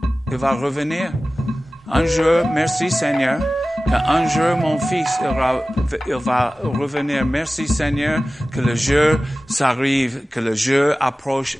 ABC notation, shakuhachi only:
X:1
M:4/4
L:1/16
Q:"Swing 16ths" 1/4=125
K:none
V:1 name="Shakuhachi"
z16 | B4 ^f4 e4 ^c2 e2 | ^f6 e2 f4 e3 z | z16 |
z16 |]